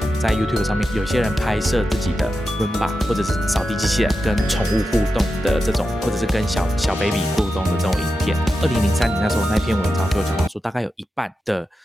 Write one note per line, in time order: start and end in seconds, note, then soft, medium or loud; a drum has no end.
0.00 0.24 D2 medium
0.00 0.30 A2 medium
0.00 2.15 F#3 medium
0.00 0.29 A3 medium
0.00 2.15 A3 medium
0.00 0.26 D4 medium
0.00 0.29 F#4 medium
0.00 0.29 C#5 medium
0.00 0.31 D5 loud
0.00 0.31 D6 medium
0.00 closed hi-hat medium
0.00 floor tom medium
0.15 closed hi-hat soft
0.28 0.51 F#1 loud
0.28 1.06 C#3 medium
0.28 0.54 A3 medium
0.28 2.18 C#4 medium
0.28 0.54 F#4 medium
0.28 0.54 C#5 loud
0.28 0.56 E6 medium
0.28 kick medium
0.28 closed hi-hat medium
0.56 0.78 F#1 medium
0.56 0.81 A3 medium
0.56 0.81 F#4 medium
0.56 0.81 B4 medium
0.56 1.61 F#6 medium
0.56 closed hi-hat medium
0.83 1.05 F#1 loud
0.83 1.08 A3 medium
0.83 1.09 F#4 medium
0.83 1.08 B4 medium
0.83 kick loud
0.83 snare medium
0.83 closed hi-hat medium
1.10 1.32 G1 medium
1.10 1.35 A3 medium
1.10 1.35 F#4 medium
1.10 1.35 C#5 medium
1.10 closed hi-hat medium
1.10 floor tom medium
1.24 closed hi-hat medium
1.37 1.60 F#1 loud
1.37 1.63 A3 loud
1.37 1.63 F#4 loud
1.37 1.63 C#5 loud
1.37 kick loud
1.37 closed hi-hat medium
1.65 1.87 F#1 loud
1.65 1.90 A3 medium
1.65 1.90 F#4 medium
1.65 1.90 A4 medium
1.65 closed hi-hat medium
1.65 floor tom medium
1.91 2.14 F#1 loud
1.91 2.17 A3 medium
1.91 2.17 F#4 medium
1.91 2.17 C#5 medium
1.91 kick loud
1.91 snare loud
1.91 closed hi-hat medium
2.05 floor tom medium
2.19 2.64 G#1 loud
2.19 2.98 G#2 medium
2.19 4.36 E3 medium
2.19 2.70 G#3 medium
2.19 4.36 G#3 medium
2.19 4.36 B3 medium
2.19 2.70 E4 medium
2.19 2.70 B4 loud
2.19 kick medium
2.19 closed hi-hat medium
2.19 floor tom medium
2.33 closed hi-hat soft
2.46 2.73 D6 medium
2.46 closed hi-hat medium
2.46 shaker medium
2.60 shaker soft
2.74 2.97 G#1 medium
2.74 2.99 G#3 medium
2.74 2.99 E4 medium
2.74 2.99 B4 medium
2.74 3.01 E6 medium
2.74 closed hi-hat medium
2.87 shaker soft
3.01 3.24 G#1 loud
3.01 3.27 G#3 medium
3.01 3.27 E4 medium
3.01 3.27 C#5 medium
3.01 3.30 E6 medium
3.01 kick loud
3.01 snare loud
3.01 closed hi-hat medium
3.01 shaker medium
3.15 shaker soft
3.28 3.51 G#1 loud
3.28 3.54 G#3 medium
3.28 3.54 E4 medium
3.28 3.54 D5 medium
3.28 3.57 F#6 medium
3.28 closed hi-hat medium
3.28 floor tom medium
3.42 shaker soft
3.55 3.78 G#1 loud
3.55 3.82 G#3 medium
3.55 3.82 E4 medium
3.55 3.82 C#5 loud
3.55 3.82 G#6 medium
3.55 kick loud
3.55 closed hi-hat medium
3.55 shaker medium
3.68 shaker soft
3.83 4.06 G#1 loud
3.83 4.09 G#3 medium
3.83 4.09 E4 medium
3.83 4.09 B4 medium
3.83 4.35 G#6 loud
3.83 closed hi-hat medium
3.83 floor tom medium
3.83 shaker soft
3.96 shaker soft
4.10 4.33 G#1 loud
4.10 4.36 G#3 medium
4.10 4.36 E4 medium
4.10 4.36 C#5 medium
4.10 kick loud
4.10 snare loud
4.10 closed hi-hat medium
4.10 shaker medium
4.24 floor tom medium
4.24 shaker soft
4.37 4.83 F#1 loud
4.37 5.16 C#3 medium
4.37 5.73 F#3 medium
4.37 4.89 A3 medium
4.37 5.73 A3 medium
4.37 5.73 C#4 medium
4.37 4.89 F#4 medium
4.37 4.89 C#5 medium
4.37 4.64 A6 loud
4.37 kick medium
4.37 floor tom medium
4.37 crash medium
4.37 shaker soft
4.50 closed hi-hat soft
4.50 shaker medium
4.64 6.26 A6 medium
4.64 closed hi-hat medium
4.64 shaker medium
4.78 shaker soft
4.92 5.15 F#1 medium
4.92 5.18 A3 medium
4.92 5.18 F#4 medium
4.92 5.18 E5 medium
4.92 closed hi-hat medium
4.92 shaker medium
5.06 shaker soft
5.19 5.42 F#1 loud
5.19 5.45 A3 medium
5.19 5.45 F#4 medium
5.19 5.45 E5 medium
5.19 kick loud
5.19 snare loud
5.19 closed hi-hat medium
5.19 shaker medium
5.33 shaker medium
5.47 5.70 F#1 medium
5.47 5.73 A3 medium
5.47 5.73 F#4 medium
5.47 5.73 C#5 loud
5.47 closed hi-hat medium
5.47 floor tom medium
5.47 shaker soft
5.61 closed hi-hat medium
5.61 shaker medium
5.74 5.97 A#1 loud
5.74 6.52 A#2 medium
5.74 6.52 F3 medium
5.74 6.83 G#3 medium
5.74 6.00 A#3 loud
5.74 6.81 A#3 medium
5.74 6.83 D4 medium
5.74 6.00 G#4 loud
5.74 6.00 D5 loud
5.74 kick loud
5.74 closed hi-hat loud
5.74 shaker medium
5.88 shaker soft
6.02 6.25 A#1 loud
6.02 6.27 A#3 medium
6.02 6.27 G#4 medium
6.02 6.27 C5 medium
6.02 closed hi-hat medium
6.02 shaker soft
6.16 shaker medium
6.29 6.52 A#1 loud
6.29 6.55 A#3 loud
6.29 6.55 G#4 medium
6.29 6.55 D5 loud
6.29 kick loud
6.29 snare loud
6.29 closed hi-hat medium
6.29 shaker medium
6.42 floor tom medium
6.42 shaker medium
6.56 6.79 A#1 loud
6.56 6.82 A#3 medium
6.56 6.82 G#4 medium
6.56 6.82 D5 medium
6.56 closed hi-hat medium
6.56 floor tom medium
6.56 shaker medium
6.69 shaker medium
6.83 7.07 D#2 medium
6.83 7.62 A#2 medium
6.83 10.47 G3 medium
6.83 9.00 A#3 medium
6.83 7.09 A#3 loud
6.83 10.47 D#4 medium
6.83 7.09 D#4 loud
6.83 7.09 G4 loud
6.83 10.07 A#4 medium
6.83 7.10 D#5 loud
6.83 10.07 A#5 medium
6.83 kick loud
6.83 crash medium
6.83 shaker medium
6.97 shaker soft
7.11 7.34 D#2 medium
7.11 7.37 A#3 medium
7.11 7.37 D#4 medium
7.11 7.37 G4 medium
7.11 7.37 D#5 loud
7.11 hi-hat pedal medium
7.11 open hi-hat medium
7.25 shaker medium
7.37 7.61 D#2 loud
7.37 7.64 A#3 medium
7.37 7.64 D#4 medium
7.37 7.64 G4 medium
7.37 7.64 A#4 medium
7.37 7.90 D#6 medium
7.37 kick loud
7.37 snare loud
7.37 hi-hat pedal medium
7.37 open hi-hat medium
7.37 shaker medium
7.52 shaker medium
7.65 7.88 F2 medium
7.65 7.91 A#3 medium
7.65 7.91 D#4 medium
7.65 7.91 G4 medium
7.65 7.91 D#5 medium
7.65 floor tom medium
7.65 hi-hat pedal medium
7.65 open hi-hat medium
7.65 shaker soft
7.79 open hi-hat medium
7.79 shaker medium
7.92 8.15 D#2 loud
7.92 8.19 A#3 loud
7.92 8.19 D#4 medium
7.92 8.19 G4 loud
7.92 8.19 D#5 loud
7.92 8.99 G6 loud
7.92 kick loud
7.92 hi-hat pedal medium
7.92 open hi-hat loud
7.92 shaker medium
8.06 hi-hat pedal medium
8.06 shaker medium
8.20 8.43 D#2 loud
8.20 8.46 A#3 medium
8.20 8.46 D#4 medium
8.20 8.46 G4 medium
8.20 8.46 D#5 medium
8.20 floor tom medium
8.20 hi-hat pedal medium
8.20 open hi-hat medium
8.20 shaker soft
8.34 shaker medium
8.47 8.70 D#2 loud
8.47 8.73 A#3 medium
8.47 8.73 D#4 medium
8.47 8.73 G4 medium
8.47 8.73 D#5 medium
8.47 kick loud
8.47 snare loud
8.47 hi-hat pedal medium
8.47 open hi-hat medium
8.47 shaker medium
8.61 floor tom medium
8.61 shaker medium
8.75 8.97 D#2 loud
8.75 9.00 A#3 medium
8.75 9.00 D#4 medium
8.75 9.00 G4 medium
8.75 9.00 D5 loud
8.75 floor tom medium
8.75 hi-hat pedal medium
8.75 open hi-hat medium
8.88 shaker medium
9.01 9.25 D#2 loud
9.01 9.80 A#2 medium
9.01 9.28 A#3 loud
9.01 10.47 C4 medium
9.01 9.28 D#4 medium
9.01 9.28 G4 medium
9.01 9.28 F5 loud
9.01 9.44 F6 loud
9.01 kick medium
9.01 hi-hat pedal medium
9.01 open hi-hat loud
9.01 shaker medium
9.15 shaker soft
9.29 9.52 D#2 loud
9.29 9.55 A#3 medium
9.29 9.55 D#4 medium
9.29 9.55 G4 medium
9.29 9.55 D#5 medium
9.29 hi-hat pedal medium
9.29 open hi-hat medium
9.43 9.55 D#6 medium
9.43 shaker medium
9.56 9.79 D#2 loud
9.56 9.82 A#3 medium
9.56 9.82 D#4 medium
9.56 9.82 G4 medium
9.56 9.82 D#5 medium
9.56 10.47 D#6 medium
9.56 kick loud
9.56 snare loud
9.56 hi-hat pedal medium
9.56 open hi-hat loud
9.56 shaker medium
9.70 shaker medium
9.84 10.06 F2 loud
9.84 10.09 A#3 medium
9.84 10.10 D#4 medium
9.84 10.10 G4 medium
9.84 10.10 D#5 loud
9.84 floor tom medium
9.84 hi-hat pedal medium
9.84 open hi-hat medium
9.84 shaker medium
9.98 open hi-hat medium
9.98 shaker medium
10.11 10.34 D#2 loud
10.11 10.37 A#3 loud
10.11 10.37 D#4 medium
10.11 10.37 G4 medium
10.11 10.47 G4 medium
10.11 10.37 D#5 loud
10.11 10.47 G5 medium
10.11 kick loud
10.11 hi-hat pedal medium
10.11 open hi-hat loud
10.11 shaker medium
10.25 hi-hat pedal medium
10.25 shaker medium
10.38 10.47 D#2 loud
10.38 10.47 A#3 medium
10.38 10.47 D#4 medium
10.38 10.47 G4 medium
10.38 10.47 D#5 loud
10.38 floor tom medium
10.38 hi-hat pedal medium
10.38 open hi-hat medium
10.38 shaker soft